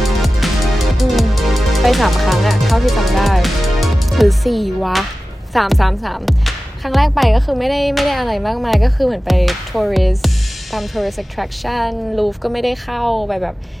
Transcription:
Already playing: F1 G#3 D#4 F4 G4 C5
0.05 closed hi-hat
0.15 F1 G#3 D#4 F4 G4 A#4
0.24 kick, closed hi-hat
0.34 F1 G#3 D#4 F4 G4 C5
0.43 snare, clap, closed hi-hat
0.53 F1 G#3 D#4 F4 G4 D#5
0.62 closed hi-hat
0.81 F1 G#3 D#4 F4 G4 C5, closed hi-hat
0.91 kick
1.00 closed hi-hat
1.09 F1 G#3 D#4 F4 G4 C5
1.19 G#1 G#3 D#4 G4 A#4 C5, kick, closed hi-hat
1.37 G#1 G#3 D#4 G4 A#4 C5, closed hi-hat
1.56 closed hi-hat
1.66 G#1 G#3 D#4 G4 A#4 C5
1.75 closed hi-hat
1.85 G#1 G#3 D#4 G4 A#4 C5
1.94 snare, clap, closed hi-hat
2.04 G#1 G#3 D#4 G4 A#4 D#5
2.13 closed hi-hat
2.32 G#2 G#3 D#4 G4 A#4 C5, closed hi-hat
2.51 closed hi-hat
2.60 G#2 G#3 D#4 G4 A#4 C5
2.70 D#1 G#3 D#4 F4 C#5, kick, closed hi-hat
2.88 D#1 G#3 D#4 F4 A#4 C#5, closed hi-hat
3.07 closed hi-hat
3.17 D#1 G#3 D#4 F4 A#4 C5
3.26 kick, closed hi-hat
3.36 D#1 G#3 D#4 F4 A#4 C#5
3.45 snare, clap, closed hi-hat
3.55 D#1 G#3 D#4 F4 A#4 D#5
3.64 closed hi-hat
3.83 D#2 G#3 D#4 F4 A#4 C#5, closed hi-hat
3.93 kick
4.02 closed hi-hat
4.11 D#2 G#3 D#4 F4 A#4 C#5
4.21 kick
4.96 clap
5.71 kick
6.28 kick
6.47 clap
6.94 kick
7.22 kick
7.98 clap
8.73 kick
9.30 kick
9.49 clap
9.96 kick
10.24 kick, crash

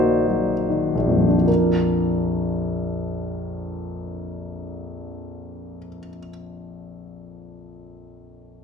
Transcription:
Already playing: A#1 D#3 A#3 D#4 F#4 C5 D5
0.28 F#3
0.70 D#3
0.95 A#1
1.06 F2 A#2
1.17 F3
1.28 D4
1.38 F4
1.47 A#4

